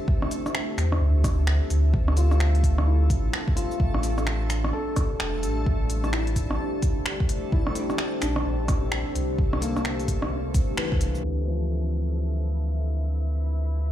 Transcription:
0.00 11.25 A3 medium
0.00 3.79 D4 medium
0.00 3.80 G4 medium
0.00 3.81 A4 medium
0.00 11.25 A4 medium
0.00 3.80 C5 medium
0.00 9.38 E5 medium
0.08 kick loud
0.22 cross-stick medium
0.31 open hi-hat medium
0.31 shaker medium
0.46 cross-stick soft
0.46 shaker soft
0.55 finger snap loud
0.77 0.99 E2 loud
0.77 finger snap medium
0.77 open hi-hat medium
0.77 shaker medium
0.92 cross-stick medium
1.01 1.60 D2 medium
1.24 kick loud
1.24 cross-stick medium
1.24 open hi-hat medium
1.24 shaker medium
1.47 finger snap loud
1.70 3.09 D2 medium
1.70 open hi-hat medium
1.70 shaker medium
1.94 kick loud
2.08 cross-stick medium
2.17 3.27 F4 medium
2.17 open hi-hat medium
2.17 shaker medium
2.31 cross-stick soft
2.31 shaker soft
2.40 finger snap loud
2.55 open hi-hat soft
2.63 kick medium
2.63 open hi-hat medium
2.63 shaker medium
2.78 cross-stick medium
2.87 3.96 E4 medium
3.10 3.32 A1 medium
3.10 kick loud
3.10 open hi-hat medium
3.10 shaker medium
3.33 finger snap loud
3.48 kick loud
3.56 4.00 F4 medium
3.56 open hi-hat medium
3.56 shaker medium
3.71 shaker soft
3.80 4.72 A1 loud
3.80 13.92 D4 medium
3.80 kick loud
3.94 13.92 G4 medium
3.94 cross-stick medium
4.03 open hi-hat medium
4.03 shaker medium
4.18 13.92 C5 medium
4.18 cross-stick medium
4.18 shaker soft
4.27 finger snap loud
4.50 finger snap medium
4.50 open hi-hat medium
4.50 shaker medium
4.64 cross-stick medium
4.73 5.83 A4 medium
4.96 kick loud
4.96 cross-stick medium
4.96 open hi-hat medium
4.96 shaker medium
5.20 5.45 E1 medium
5.20 finger snap loud
5.43 5.65 A1 medium
5.43 open hi-hat medium
5.43 shaker medium
5.66 6.58 A1 loud
5.66 kick loud
5.90 open hi-hat medium
5.90 shaker medium
6.04 cross-stick medium
6.04 shaker soft
6.13 7.22 E4 medium
6.13 finger snap loud
6.27 open hi-hat soft
6.36 kick medium
6.36 open hi-hat medium
6.36 shaker medium
6.51 cross-stick medium
6.82 kick loud
6.82 open hi-hat medium
6.82 shaker medium
7.06 finger snap loud
7.20 kick loud
7.29 open hi-hat medium
7.29 shaker medium
7.52 8.62 E4 medium
7.52 kick loud
7.67 cross-stick medium
7.75 open hi-hat medium
7.75 shaker medium
7.90 cross-stick medium
7.90 shaker soft
7.98 finger snap loud
8.22 8.44 A#1 loud
8.22 9.32 D4 medium
8.22 finger snap medium
8.22 open hi-hat medium
8.22 shaker medium
8.36 cross-stick medium
8.46 9.04 A#1 medium
8.68 kick loud
8.68 cross-stick medium
8.68 open hi-hat medium
8.68 shaker medium
8.92 finger snap loud
9.15 10.53 C2 medium
9.15 open hi-hat medium
9.15 shaker medium
9.38 kick loud
9.53 cross-stick medium
9.62 10.71 A#3 medium
9.62 open hi-hat medium
9.62 shaker medium
9.70 13.92 E5 medium
9.76 cross-stick medium
9.76 shaker soft
9.85 finger snap loud
10.00 open hi-hat soft
10.00 shaker soft
10.08 kick medium
10.08 open hi-hat medium
10.08 shaker medium
10.22 cross-stick medium
10.54 kick loud
10.54 open hi-hat medium
10.54 shaker medium
10.77 11.43 E3 medium
10.77 finger snap loud
10.92 11.00 E2 loud
10.92 kick loud
11.01 11.23 C2 medium
11.01 open hi-hat medium
11.01 shaker medium
11.15 shaker soft
11.24 13.92 D2 medium
11.24 13.92 E4 medium
11.24 13.92 E5 medium
11.48 12.57 F3 soft

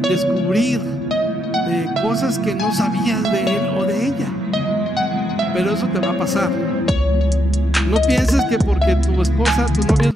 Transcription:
0.00 3.42 C#3 medium
0.00 6.85 F#3 medium
0.00 3.43 A3 medium
0.00 3.42 B3 medium
0.00 3.42 E4 medium
0.00 1.07 C#5 medium
1.11 1.51 D#5 medium
1.54 1.74 F#5 medium
1.96 2.57 E5 medium
2.60 3.20 G#5 medium
3.25 3.45 E5 medium
3.46 6.86 E3 medium
3.46 6.86 G#3 medium
3.46 6.86 B3 medium
3.46 6.86 E4 medium
3.46 4.50 C#5 loud
3.46 swell medium
4.53 4.94 D#5 medium
4.97 5.17 F#5 medium
5.39 5.99 E5 medium
6.03 6.85 C#5 medium
6.88 8.14 C#2 loud
6.88 10.11 C#3 medium
6.88 10.11 E3 medium
6.88 10.11 G#3 medium
6.88 10.11 B3 medium
6.88 10.11 E4 medium
6.88 7.92 C#5 loud
6.88 kick loud
6.88 closed hi-hat medium
7.32 closed hi-hat medium
7.54 closed hi-hat medium
7.75 clap loud
7.75 closed hi-hat medium
7.96 8.36 D#5 medium
7.96 closed hi-hat medium
8.03 closed hi-hat medium
8.10 closed hi-hat medium
8.18 8.38 C#2 loud
8.18 kick medium
8.18 closed hi-hat medium
8.25 cross-stick loud
8.25 closed hi-hat medium
8.32 closed hi-hat medium
8.39 8.59 F#5 medium
8.60 9.85 C#2 loud
8.60 kick loud
8.60 closed hi-hat medium
8.82 9.42 E5 medium
9.03 closed hi-hat medium
9.25 closed hi-hat medium
9.46 10.07 G#5 medium
9.46 clap loud
9.46 closed hi-hat medium
9.68 closed hi-hat medium
9.75 closed hi-hat medium
9.82 closed hi-hat medium
9.89 10.11 C#3 loud
9.89 kick loud
9.89 closed hi-hat medium
9.96 cross-stick loud
9.96 closed hi-hat medium
10.03 closed hi-hat medium

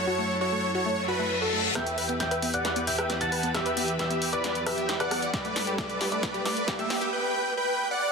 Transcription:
0.00 1.72 F#2 medium
0.00 1.71 F#3 medium
0.00 1.72 E4 medium
0.00 1.72 A4 medium
0.00 0.36 C#5 loud
0.07 0.12 F#4 loud
0.19 0.21 A3 medium
0.41 0.46 F#4 loud
0.41 0.71 C#5 medium
0.52 0.55 A3 medium
0.75 0.79 F#4 medium
0.75 1.05 C#5 medium
0.86 0.89 A3 medium
0.86 reverse cymbal medium
1.08 1.13 F#4 loud
1.08 1.38 B4 medium
1.19 1.22 A3 medium
1.42 1.46 F#4 loud
1.42 1.72 A4 medium
1.53 1.56 A3 medium
1.75 5.30 E2 medium
1.75 5.30 E3 medium
1.75 1.78 B3 medium
1.75 5.30 G4 medium
1.75 7.09 B4 medium
1.75 2.16 E5 medium
1.75 2.16 G5 loud
1.75 2.15 G6 medium
1.75 cross-stick medium
1.75 snare soft
1.75 closed hi-hat medium
1.75 riser medium
1.87 closed hi-hat medium
1.98 2.02 B4 loud
1.98 open hi-hat loud
2.09 2.12 B3 medium
2.09 closed hi-hat medium
2.20 2.50 E5 medium
2.20 2.50 G5 medium
2.20 2.50 G6 medium
2.20 snare soft
2.20 closed hi-hat medium
2.31 2.36 B4 loud
2.31 closed hi-hat medium
2.42 2.45 B3 medium
2.42 open hi-hat medium
2.54 2.84 D5 medium
2.54 2.84 F#5 loud
2.54 2.84 F#6 medium
2.54 closed hi-hat medium
2.65 2.69 B4 loud
2.65 snare soft
2.65 closed hi-hat medium
2.76 2.79 B3 medium
2.76 closed hi-hat medium
2.87 3.17 E5 medium
2.87 3.17 G5 medium
2.87 3.17 G6 medium
2.87 open hi-hat loud
2.98 3.03 B4 loud
2.98 cross-stick medium
2.98 closed hi-hat medium
3.10 3.12 B3 medium
3.10 snare medium
3.10 closed hi-hat loud
3.21 3.51 F#5 medium
3.21 3.51 A5 loud
3.21 3.51 A6 medium
3.21 closed hi-hat medium
3.32 3.37 B4 loud
3.32 open hi-hat medium
3.43 3.46 B3 medium
3.43 closed hi-hat medium
3.55 3.95 G4 medium
3.55 3.95 E5 loud
3.55 3.95 E6 medium
3.55 cross-stick medium
3.55 snare medium
3.55 closed hi-hat medium
3.66 3.70 B4 loud
3.66 closed hi-hat medium
3.77 3.80 B3 medium
3.77 open hi-hat loud
3.88 closed hi-hat medium
3.99 4.29 G4 medium
3.99 4.04 B4 loud
3.99 4.29 E5 medium
3.99 4.29 E6 medium
3.99 snare medium
3.99 closed hi-hat medium
4.10 4.13 B3 medium
4.10 closed hi-hat medium
4.22 open hi-hat medium
4.33 4.37 B4 loud
4.33 4.63 B4 medium
4.33 4.63 D5 medium
4.33 4.63 D6 medium
4.33 closed hi-hat medium
4.44 4.47 B3 medium
4.44 snare medium
4.44 closed hi-hat medium
4.55 closed hi-hat medium
4.66 4.97 G4 medium
4.66 4.71 B4 loud
4.66 4.97 E5 medium
4.66 4.96 E6 medium
4.66 cross-stick medium
4.66 open hi-hat loud
4.78 4.80 B3 medium
4.78 closed hi-hat medium
4.89 snare medium
4.89 closed hi-hat medium
5.00 5.04 B4 loud
5.00 5.30 D5 medium
5.00 5.30 F#5 loud
5.00 5.30 F#6 medium
5.00 cross-stick medium
5.00 closed hi-hat medium
5.11 5.14 B3 medium
5.11 cross-stick medium
5.11 open hi-hat loud
5.22 closed hi-hat soft
5.34 7.11 G2 medium
5.34 7.11 G3 medium
5.34 5.38 G4 loud
5.34 7.11 A4 medium
5.34 5.74 B4 medium
5.34 5.74 D5 loud
5.34 5.74 D6 loud
5.34 kick loud
5.34 snare medium
5.34 closed hi-hat medium
5.45 5.47 A3 medium
5.45 closed hi-hat medium
5.56 snare medium
5.56 open hi-hat loud
5.67 5.72 G4 loud
5.67 closed hi-hat medium
5.78 5.81 A3 medium
5.78 6.08 B4 medium
5.78 6.08 D5 medium
5.78 6.08 D6 medium
5.78 kick loud
5.78 snare medium
5.78 closed hi-hat medium
5.90 closed hi-hat soft
6.01 6.05 G4 loud
6.01 snare medium
6.01 open hi-hat loud
6.12 6.15 A3 medium
6.12 6.42 B4 medium
6.12 6.42 D5 loud
6.12 6.42 D6 loud
6.12 closed hi-hat soft
6.23 kick loud
6.23 snare medium
6.23 closed hi-hat medium
6.34 6.39 G4 loud
6.34 closed hi-hat medium
6.45 6.48 A3 medium
6.45 6.76 B4 medium
6.45 6.76 D5 medium
6.45 6.76 D6 medium
6.45 snare medium
6.45 open hi-hat loud
6.57 closed hi-hat medium
6.68 6.72 G4 loud
6.68 kick loud
6.68 snare medium
6.68 closed hi-hat medium
6.79 6.82 A3 medium
6.79 7.09 G4 medium
6.79 7.09 E5 medium
6.79 7.09 E6 loud
6.79 closed hi-hat medium
6.90 snare medium
6.90 open hi-hat medium
7.01 7.06 G4 loud
7.01 closed hi-hat medium
7.13 7.53 B4 medium
7.13 7.53 G5 loud
7.57 7.88 B4 medium
7.57 7.88 G5 medium
7.91 8.11 D5 medium
7.91 8.11 F#5 loud

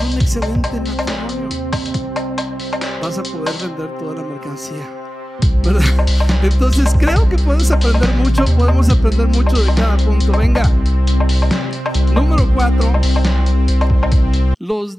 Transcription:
0.00 1.06 C2 loud
0.00 5.41 C3 medium
0.00 5.41 C4 medium
0.12 closed hi-hat medium
0.20 kick loud
0.20 closed hi-hat medium
0.42 closed hi-hat medium
0.42 low woodblock medium
0.55 kick medium
0.64 closed hi-hat medium
0.64 low woodblock medium
0.86 open hi-hat medium
0.99 closed hi-hat soft
0.99 low woodblock medium
1.07 1.49 A#1 loud
1.07 snare loud
1.07 closed hi-hat medium
1.29 closed hi-hat medium
1.51 1.93 D#2 loud
1.51 closed hi-hat medium
1.73 kick loud
1.73 open hi-hat medium
1.73 low woodblock medium
1.86 closed hi-hat medium
1.94 2.58 C2 loud
1.94 kick loud
1.94 closed hi-hat medium
2.16 closed hi-hat medium
2.16 low woodblock medium
2.38 closed hi-hat medium
2.38 low woodblock medium
2.59 3.23 C2 loud
2.59 open hi-hat medium
2.73 closed hi-hat soft
2.73 low woodblock medium
2.81 snare loud
2.81 closed hi-hat medium
3.03 closed hi-hat medium
3.25 3.68 C2 loud
3.25 closed hi-hat medium
3.46 open hi-hat medium
3.46 low woodblock medium
3.59 closed hi-hat medium
5.42 6.06 C2 loud
5.42 14.55 C3 medium
5.42 14.55 C4 medium
5.42 kick loud
5.42 closed hi-hat medium
5.64 closed hi-hat medium
5.86 closed hi-hat medium
5.99 low woodblock medium
6.07 6.71 C2 loud
6.07 open hi-hat loud
6.20 low woodblock medium
6.29 snare loud
6.29 closed hi-hat medium
6.51 closed hi-hat medium
6.73 8.02 C2 loud
6.73 closed hi-hat medium
6.86 closed hi-hat soft
6.86 low woodblock medium
6.94 kick medium
7.07 low woodblock medium
7.16 kick loud
7.16 closed hi-hat medium
7.38 closed hi-hat medium
7.60 closed hi-hat medium
7.73 low woodblock soft
7.81 open hi-hat loud
7.94 low woodblock soft
8.03 8.45 A#1 loud
8.03 snare loud
8.03 closed hi-hat medium
8.25 closed hi-hat medium
8.38 low woodblock medium
8.46 8.89 D#2 loud
8.46 closed hi-hat medium
8.60 closed hi-hat soft
8.68 low woodblock medium
8.90 9.54 C2 loud
8.90 kick loud
8.90 closed hi-hat medium
9.12 closed hi-hat medium
9.33 closed hi-hat medium
9.46 low woodblock soft
9.55 10.19 C2 loud
9.55 open hi-hat medium
9.68 low woodblock soft
9.77 snare loud
9.77 closed hi-hat medium
9.99 closed hi-hat medium
10.20 11.50 C2 loud
10.20 closed hi-hat medium
10.34 closed hi-hat soft
10.34 low woodblock medium
10.42 kick medium
10.55 low woodblock medium
10.64 kick loud
10.64 closed hi-hat medium
10.86 closed hi-hat medium
11.07 closed hi-hat medium
11.20 low woodblock medium
11.29 open hi-hat medium
11.42 low woodblock medium
11.51 snare loud
11.51 closed hi-hat medium
11.73 closed hi-hat medium
11.86 low woodblock medium
11.94 12.36 C2 loud
11.94 closed hi-hat medium
12.07 closed hi-hat soft
12.16 low woodblock medium
12.38 13.02 C2 loud
12.38 kick loud
12.38 closed hi-hat medium
12.60 closed hi-hat soft
12.81 closed hi-hat medium
12.94 low woodblock medium
13.03 13.67 C2 loud
13.03 open hi-hat medium
13.16 low woodblock medium
13.25 snare loud
13.25 closed hi-hat medium
13.46 closed hi-hat medium
13.68 14.55 C2 loud
13.68 closed hi-hat medium
13.81 closed hi-hat soft
13.81 low woodblock medium
13.90 kick medium
14.03 low woodblock medium
14.12 kick loud
14.12 closed hi-hat medium
14.33 closed hi-hat soft

